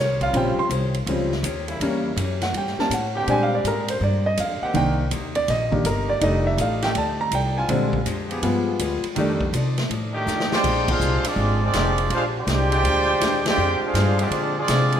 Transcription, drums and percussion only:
0.21 kick, ride
0.34 ride
0.70 hi-hat pedal, ride
0.94 ride
1.07 ride
1.32 snare
1.44 hi-hat pedal, ride
1.68 ride
1.81 ride
2.17 hi-hat pedal, ride
2.42 snare, ride
2.54 ride
2.67 snare
2.79 snare
2.91 hi-hat pedal, ride
3.28 ride
3.65 hi-hat pedal, ride
3.88 ride
4.37 hi-hat pedal, ride
4.75 ride
5.11 hi-hat pedal, ride
5.35 ride
5.48 snare, ride
5.72 kick
5.85 hi-hat pedal, ride
6.21 ride
6.58 hi-hat pedal, ride
6.82 snare, ride
6.95 ride
7.32 hi-hat pedal, ride
7.69 ride
7.93 kick
8.06 hi-hat pedal, ride
8.31 ride
8.43 ride
8.79 hi-hat pedal, ride
9.04 ride
9.16 ride
9.41 kick
9.54 hi-hat pedal, ride
9.78 snare, ride
9.91 ride
10.28 snare, hi-hat pedal
10.40 snare
10.52 snare
10.64 kick, crash
10.88 kick, crash
11.01 hi-hat pedal
11.24 ride
11.73 snare, hi-hat pedal, ride
11.98 ride
12.10 ride
12.47 snare, hi-hat pedal, ride
12.72 ride
12.85 ride
13.21 snare, hi-hat pedal, ride
13.46 snare, ride
13.95 snare, hi-hat pedal, ride
14.19 ride
14.31 ride
14.68 snare, hi-hat pedal, ride
14.92 ride

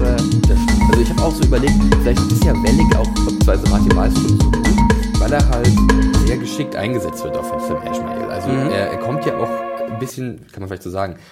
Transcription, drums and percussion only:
0.07 tambourine, djembe tone
0.18 open hi-hat, tambourine, high conga, low conga
0.32 closed hi-hat, tambourine
0.44 kick, closed hi-hat, tambourine, low conga
0.56 tambourine, djembe tone
0.68 open hi-hat, tambourine, djembe slap
0.81 tambourine, low conga
0.93 kick, cross-stick, closed hi-hat, tambourine, djembe tone
1.06 closed hi-hat
1.18 kick, open hi-hat, tambourine
1.31 closed hi-hat, tambourine
1.43 kick, closed hi-hat, tambourine, djembe tone
1.56 tambourine, djembe slap
1.67 open hi-hat, tambourine, high conga, djembe bass, low conga
1.81 tambourine, djembe tone
1.92 kick, cross-stick, closed hi-hat, tambourine, djembe slap
2.05 tambourine
2.16 open hi-hat, tambourine, djembe slap, high conga, low conga, djembe bass
2.30 closed hi-hat, tambourine, djembe tone
2.42 kick, closed hi-hat, tambourine, high conga, low conga
2.55 tambourine
2.67 open hi-hat, tambourine, djembe tone
2.80 tambourine, low conga
2.91 kick, cross-stick, closed hi-hat, tambourine
3.04 closed hi-hat
3.16 open hi-hat, tambourine, djembe tone
3.29 closed hi-hat, tambourine, high conga
3.41 kick, closed hi-hat, tambourine
3.54 tambourine, djembe tone
3.66 kick, open hi-hat, tambourine, djembe slap, high conga
3.79 tambourine, high conga, djembe bass
3.90 kick, cross-stick, closed hi-hat, tambourine
4.04 tambourine, djembe tone
4.15 open hi-hat, tambourine, high conga, low conga
4.29 closed hi-hat, tambourine
4.40 kick, closed hi-hat, tambourine, djembe tone, low conga
4.53 cross-stick, closed hi-hat, tambourine
4.64 open hi-hat, tambourine, djembe slap
4.78 closed hi-hat, tambourine, low conga
4.90 kick, cross-stick, closed hi-hat, tambourine, djembe tone
5.03 closed hi-hat, tambourine
5.14 kick, open hi-hat, tambourine
5.27 closed hi-hat, tambourine, djembe tone
5.39 kick, closed hi-hat, tambourine
5.52 closed hi-hat, tambourine, djembe slap
5.64 open hi-hat, tambourine, high conga, low conga, djembe bass
5.77 closed hi-hat, tambourine, djembe tone
5.89 cross-stick, closed hi-hat, tambourine, djembe slap
6.02 closed hi-hat, tambourine
6.13 open hi-hat, tambourine, djembe slap, high conga, djembe tone, low conga, djembe bass
6.27 closed hi-hat, tambourine

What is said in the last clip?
Äh das stimmt. Also ich habe auch so überlegt, vielleicht ist ja Wellick auch, beziehungsweise Martin Wallström so gut, weil er halt sehr geschickt eingesetzt wird auch von Sam Ashmael. Also mhm. er, er kommt ja auch ein bisschen, kann man vielleicht so sagen,